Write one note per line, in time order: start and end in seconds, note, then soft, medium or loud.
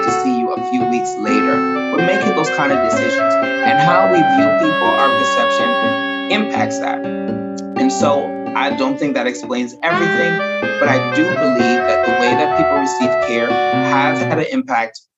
0.00 0.20 A4 medium
0.07 0.74 D3 medium
0.07 0.54 F#4 medium
0.57 0.80 F#4 medium
0.80 1.46 D3 medium
0.80 1.97 F#4 medium
1.26 2.92 C4 medium
1.26 1.78 A4 loud
1.52 2.18 D3 medium
1.76 1.97 D5 medium
1.98 2.21 F#4 medium
1.98 2.25 C5 medium
2.21 2.89 D3 medium
2.21 2.68 F#4 medium
2.21 2.46 D5 medium
2.46 2.69 C5 medium
2.69 2.91 F#4 medium
2.69 2.94 E5 medium
2.92 3.60 A2 medium
2.92 3.65 C#4 medium
2.96 3.22 C5 medium
3.20 3.42 E5 loud
3.42 4.85 G4 medium
3.42 3.67 C5 medium
3.65 4.32 A2 medium
3.65 5.10 C#4 medium
3.65 3.92 G5 loud
3.91 4.16 E5 medium
4.14 7.02 G3 medium
4.14 4.37 G5 medium
4.38 5.05 A2 medium
4.38 4.61 E5 medium
4.63 6.74 C#5 loud
4.85 4.99 E4 medium
4.99 5.58 G4 medium
5.11 5.77 A2 medium
5.11 5.80 C#4 medium
5.59 5.80 G4 medium
5.82 6.49 A2 medium
5.82 6.55 C#4 medium
6.31 7.74 G4 medium
6.56 7.22 A2 medium
6.56 7.99 C#4 medium
7.04 8.71 G3 medium
7.28 7.94 A2 medium
7.76 8.45 G4 medium
8.00 8.66 A2 medium
8.00 8.68 C#4 medium
8.46 8.67 G4 medium
8.70 9.37 E2 medium
8.70 9.46 D4 medium
9.43 10.09 E2 medium
9.90 11.56 G#3 medium
9.90 10.36 G4 loud
10.14 10.81 E2 medium
10.39 10.62 D5 medium
10.62 11.55 G#4 medium
10.62 10.88 C5 medium
10.84 11.30 B2 medium
10.84 11.09 D5 medium
11.12 11.34 C5 medium
11.30 11.56 C#3 medium
11.36 11.58 E5 medium
11.58 12.25 D3 medium
11.58 12.06 F#4 medium
11.58 11.82 C5 medium
11.80 12.03 E5 medium
12.03 12.30 F#4 medium
12.03 12.30 C5 loud
12.29 12.97 D3 medium
12.29 13.49 F#4 medium
12.29 12.54 A5 loud
12.52 12.79 E5 medium
12.77 13.04 A5 medium
13.03 13.70 D3 medium
13.03 13.26 E5 medium
13.24 14.40 D5 loud
13.50 14.40 F#4 medium
13.72 14.20 C3 medium
14.20 14.40 B2 medium